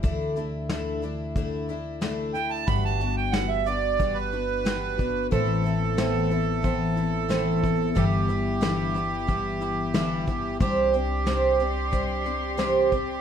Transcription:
<<
  \new Staff \with { instrumentName = "Accordion" } { \time 4/4 \key g \major \tempo 4 = 91 r2. r8 g''16 a''16 | b''16 a''8 g''16 fis''16 e''16 d''8. b'4.~ b'16 | a'1 | g'1 |
g'1 | }
  \new Staff \with { instrumentName = "String section" } { \time 4/4 \key g \major r1 | r1 | r1 | r1 |
<g' d'' c'''>1 | }
  \new Staff \with { instrumentName = "Twelve-string acoustic guitar" } { \time 4/4 \key g \major <d a d' e'>8 <a d' e'>8 <d a d' e'>8 <a d' e'>8 <d a d' e'>8 <a d' e'>8 <d a d' e'>8 <a d' e'>8 | <g b d' fis'>8 <b d' fis'>8 <g b d' fis'>8 <b d' fis'>8 <g b d' fis'>8 <b d' fis'>8 <g b d' fis'>8 <b d' fis'>8 | <a, e b c' e'>8 <b c' e'>8 <a, e b c' e'>8 <b c' e'>8 <e b c' e'>8 <b c' e'>8 <a, e b c' e'>8 <b c' e'>8 | <g, d e g b e'>8 <e g b e'>8 <g, d e g b e'>8 <e g b e'>8 <e g b e'>8 <e g b e'>8 <g, d e g b e'>8 <e g b e'>8 |
<c g c' d' g'>8 <c' d' g'>8 <c g c' d' g'>8 <c' d' g'>8 <g c' d' g'>8 <c' d' g'>8 <c g c' d' g'>8 <c' d' g'>8 | }
  \new Staff \with { instrumentName = "Upright bass" } { \clef bass \time 4/4 \key g \major d,1 | g,,1 | a,,1 | g,,1 |
c,1 | }
  \new DrumStaff \with { instrumentName = "Drums" } \drummode { \time 4/4 <hh bd>8 hh8 <hh sn>8 hh8 <hh bd>8 hh8 <hh sn>8 hh8 | <hh bd>8 hh8 <hh sn>8 hh8 <hh bd>8 hh8 <hh sn>8 <hh bd>8 | <hh bd>8 hh8 <hh sn>8 hh8 <hh bd>8 hh8 <hh sn>8 <hh bd>8 | <hh bd>8 hh8 <hh sn>8 hh8 <hh bd>8 hh8 <hh sn>8 <hh bd>8 |
<hh bd>8 hh8 <hh sn>8 hh8 <hh bd>8 hh8 <hh sn>8 <hh bd>8 | }
>>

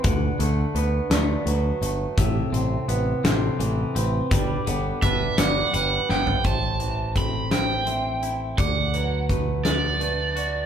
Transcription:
<<
  \new Staff \with { instrumentName = "Overdriven electric guitar" } { \time 6/8 \key a \dorian \tempo 4. = 56 r2. | r2. | r4 e''8 fis''8 fis''8 g''8 | a''4 b''8 g''4. |
fis''4 r8 d''4. | }
  \new Staff \with { instrumentName = "Clean electric guitar" } { \time 6/8 \key a \dorian b'8 a'8 b'8 d''8 b'4 | a'4 b'8 a'8 a'8 b'8~ | b'8 a'8 b'8 d''8 b'4 | c''4 a'8 c''8 e''4 |
d''8 b'8 b'4 b'8 d''8 | }
  \new Staff \with { instrumentName = "Pedal steel guitar" } { \time 6/8 \key a \dorian << { <d' fis''>2. | <c e''>2. | <d' d''>2. | r2. |
r2. | } \\ { <a' b'>2.~ | <a' b'>2. | <g' b'>2. | r2. |
r2. | } >> }
  \new Staff \with { instrumentName = "Clean electric guitar" } { \time 6/8 \key a \dorian d8 a8 b8 a8 fis8 a8 | a,8 c'8 b8 c'8 e8 c'8 | g8 b8 d'8 b8 g8 b8 | a,8 e8 c'4 c'8 e'8 |
d8 fis8 a8 b8 a8 fis'8 | }
  \new Staff \with { instrumentName = "Picked electric bass" } { \clef bass \time 6/8 \key a \dorian d,8 d,8 d,8 d,8 d,8 g,,8 | a,,8 a,,8 a,,8 a,,8 a,,8 a,,8 | g,,8 g,,8 g,,8 g,,8 g,,8 g,,8 | a,,2. |
d,2. | }
  \new DrumStaff \with { instrumentName = "Drums" } \drummode { \time 6/8 <hh bd>8 hh8 hh8 <hh sn>8 hh8 hh8 | <hh bd>8 hh8 hh8 <hh sn>8 hh8 hh8 | <hh bd>8 hh8 <hh bd>8 <hh sn>8 hh8 sn16 tomfh16 | <hh bd>8 hh8 <hh bd>8 <hh sn>8 hh8 hh8 |
<hh bd>8 hh8 <hh bd>8 <hh sn>8 hh8 hh8 | }
>>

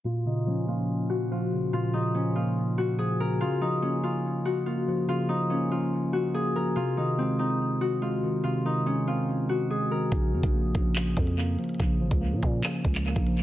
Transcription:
<<
  \new Staff \with { instrumentName = "Harp" } { \time 4/4 \key bes \minor \tempo 4 = 143 f'8 ees'8 des'8 f'4 ges'8 f'4 | f'8 ees'8 des'8 f'4 ges'8 aes'8 bes'8 | f'8 ees'8 des'8 f'4 ges'8 f'4 | f'8 ees'8 des'8 f'4 ges'8 aes'8 bes'8 |
f'8 ees'8 c'8 ees'4 ges'8 f'4 | f'8 ees'8 des'8 f'4 ges'8 aes'8 bes'8 | r1 | r1 | }
  \new Staff \with { instrumentName = "Ambient pad" } { \clef bass \time 4/4 \key bes \minor <bes, f des'>1~ | <bes, f des'>1 | r1 | r1 |
r1 | r1 | r1 | r1 | }
  \new Staff \with { instrumentName = "Tine electric piano" } { \clef bass \time 4/4 \key bes \minor bes,8 des8 f8 bes4. f8 des8 | bes,8 des8 f8 bes4. f8 des8 | des8 f8 bes8 des'4. bes8 f8 | des8 f8 bes8 des'4. bes8 f8 |
c8 ees8 aes8 c'4. aes8 ees8 | c8 ees8 aes8 c'4. aes8 ees8 | r8 f8 bes8 des'4. bes8 f8 | des8 f8 bes8 des'4. bes8 f8 | }
  \new Staff \with { instrumentName = "808-style bass" } { \clef bass \time 4/4 \key bes \minor r1 | r1 | r1 | r1 |
r1 | r1 | bes,,8 f,16 bes,,8. bes,,4 f,4 r8 | bes,,8 aes,,16 des,8 bes,16 bes,8 r8 des,8. bes,,8. | }
  \new DrumStaff \with { instrumentName = "Drums" } \drummode { \time 4/4 r4 r4 r4 r4 | r4 r4 r4 r4 | r4 r4 r4 r4 | r4 r4 r4 r4 |
r4 r4 r4 r4 | r4 r4 r4 r4 | <hh bd>8. <hh bd>16 r8 <hh bd>8 hc8 <hh bd>16 hh16 r8 hh32 hh32 hh32 hh32 | <hh bd>8. <hh bd>16 r8 <hh bd>8 hc8 <hh bd>16 <hc hh>16 r16 <hh bd>16 <hh hho>16 hh16 | }
>>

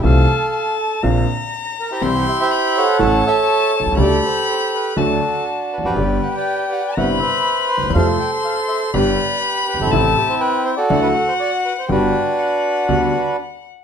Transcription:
<<
  \new Staff \with { instrumentName = "Violin" } { \time 4/4 \key g \major \tempo 4 = 122 a''4 a''4 bes''2 | c'''4 b''4 a''2 | b''2 a''4. r8 | g''2 b''2 |
c'''2 b''2 | a''4 g''4 fis''2 | g''4 fis''2~ fis''8 r8 | }
  \new Staff \with { instrumentName = "Bandoneon" } { \time 4/4 \key g \major << { f''4. r2 bes'16 c''16~ | c''8 e''16 g''8. fis''4 e''4 cis''8 | d''8 c''8 c''8 b'8 a'4 r8 b'16 d''16~ | d''8 fis''16 g''8. fis''8 fis''8 e''4 c'''8 |
f''8 g''8 f''8 e''8 d''4 r8 b'16 a'16~ | a'8 g'16 c''16 b'8 c''16 d''8 b'16 a'16 c''16 d''8 b'16 c''16 | b'2. r4 | } \\ { a'2 r4. r16 <e' g'>16~ | <e' g'>8. <c'' e''>8. <a' cis''>4 <a' cis''>4. | <g' a'>2 <d' fis'>4.~ <d' fis'>16 <g' b'>16~ | <g' b'>8. <b' d''>4~ <b' d''>16 <b' c''>8 <b' c''>4. |
<a' c''>2 <g' b'>4.~ <g' b'>16 <c' e'>16~ | <c' e'>4.~ <c' e'>16 <fis' a'>2 r16 | <d' fis'>2. r4 | } >> }
  \new Staff \with { instrumentName = "Upright piano" } { \clef bass \time 4/4 \key g \major <c, c e a c' f'>8 r4. <bes,, bes, d bes c' f'>8 r4. | <c, c e g c' g'>8 r4. <a,, a, e a cis' a'>8 r4 r32 b,,32 c,32 cis,32 | <d, d g a g'>8 r4. <d, d fis a fis'>8 r4 r32 e,32 f,32 fis,32 | <g,, g, d g b g'>8 r4. <g,, g, c g b e'>8 r4 r32 d,32 ees,32 e,32 |
<f, c f g a f'>8 r4. <g,, g, d g b g'>8 r4 r32 fis,,32 g,,32 aes,,32 | <a,, a, c e a e'>8 r4. <d, d fis a e'>8 r4. | <g,, g, d g b fis'>8 r4. <d, d g b fis'>8 r4. | }
  \new Staff \with { instrumentName = "Upright bass" } { \clef bass \time 4/4 \key g \major c,16. r4. r32 bes,,16. r4. r32 | c,16. r4. r32 a,,16. r4 r16 b,,32 c,32 cis,32 | d,16. r4. r32 d,16. r4 r16 e,,32 f,,32 fis,,32 | g,,16. r4. r32 g,,16. r4 r16 d,32 ees,32 e,32 |
f,16. r4. r32 g,,16. r4 r16 fis,,32 g,,32 aes,,32 | a,,16. r4. r32 d,16. r4. r32 | g,,16. r4. r32 d,16. r4. r32 | }
>>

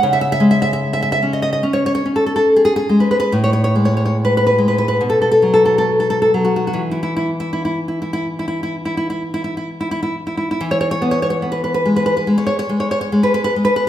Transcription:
\new Staff \with { instrumentName = "Nylon-string guitar" } { \time 4/4 \key e \major \tempo 4 = 71 << { r32 e''32 e''32 e''32 r32 e''32 e''32 e''32 r32 e''32 e''32 e''32 r32 dis''32 dis''32 dis''32 r32 cis''32 cis''32 cis''32 r32 a'32 a'32 a'32 r32 gis'32 gis'32 gis'32 r32 b'32 b'32 b'32 | r32 cis''32 cis''32 cis''32 r32 cis''32 cis''32 cis''32 r32 b'32 b'32 b'32 r32 b'32 b'32 b'32 r32 a'32 a'32 a'32 r32 a'32 a'32 a'32 r32 a'32 a'32 a'32 r32 fis'32 fis'32 fis'32 | r32 e'32 e'32 e'32 r32 e'32 e'32 e'32 r32 e'32 e'32 e'32 r32 e'32 e'32 e'32 r32 e'32 e'32 e'32 r32 e'32 e'32 e'32 r32 e'32 e'32 e'32 r32 e'32 e'32 e'32 | r32 cis''32 cis''32 cis''32 r32 cis''32 cis''32 cis''32 r32 b'32 b'32 b'32 r32 b'32 b'32 b'32 r32 cis''32 cis''32 cis''32 r32 cis''32 cis''32 cis''32 r32 b'32 b'32 b'32 r32 b'32 b'32 r32 | } \\ { cis8 gis4 cis'8 cis'8 cis'4 gis8 | a,8 gis4 gis8 b,8 fis4 fis8 | e1 | e8 b8 b8 gis8 gis8 gis8 gis8 gis8 | } >> }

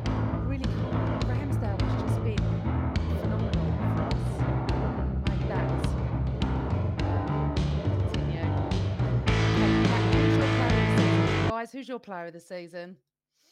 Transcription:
<<
  \new Staff \with { instrumentName = "Overdriven electric guitar" } { \clef bass \time 4/4 \key a \minor \tempo 4 = 104 r1 | r1 | r1 | r1 |
<a, e a>8 <a, e a>8 <a, e a>8 <a, e a>8 <a, e a>8 <a, e a>8 <a, e a>8 <a, e a>8 | }
  \new Staff \with { instrumentName = "Clean electric guitar" } { \clef bass \time 4/4 \key a \minor <a, e c'>8 <a, e>8 <a, e>8 <a, e c'>8 <a, e>8 <a, e>8 <a, e c'>8 <a, e>8 | <a, e>8 <a, e c'>8 <a, e>8 <a, e>8 <a, e>8 <a, e c'>8 <a, e>8 <c e g>8 | <c e g>8 <c e>8 <c e>8 <c e g>8 <c e>8 <c e>8 <c e g>8 <c e>8 | <g, d g>8 <g, d g>8 <g, d>8 <g, d>8 <g, d>8 <g, d g>8 <g, d>8 <g, d>8 |
r1 | }
  \new Staff \with { instrumentName = "Picked electric bass" } { \clef bass \time 4/4 \key a \minor a,,8 a,,8 a,,8 a,,8 a,,8 a,,8 a,,8 a,,8 | a,,8 e,,8 e,8 a,,8 e,8 a,,8 b,,8 c,8 | c,8 c,8 c,8 c,8 c,8 c,8 c,8 fis,,8 | g,,8 d,8 d,8 g,,8 d,8 g,,8 g,,8 b,,8 |
a,,8 a,,8 a,,8 a,,8 a,,8 a,,8 a,,8 g,,8 | }
  \new DrumStaff \with { instrumentName = "Drums" } \drummode { \time 4/4 <bd tomfh>4 bd16 tomfh16 tomfh16 tomfh16 <bd tomfh>16 toml8 tomfh16 bd16 tomfh16 <tomfh toml>8 | <bd tomfh>4 bd16 tomfh16 tomfh16 tomfh16 <bd tomfh>16 toml8 tomfh16 bd16 tomfh16 <tomfh toml>8 | <bd tomfh>4 bd16 tomfh16 tomfh16 tomfh16 <bd tomfh>16 toml8 tomfh16 bd16 tomfh16 <tomfh toml>8 | <bd tomfh>8 tomfh8 <bd sn>16 tomfh16 <tomfh toml>16 tomfh16 <bd tomfh>8 tomfh16 tomfh16 <bd sn toml>8 <tomfh toml>8 |
<cymc bd>8 hho8 <hho sn>8 <hho bd>8 hho8 <hho bd>8 <hho sn>8 hho8 | }
>>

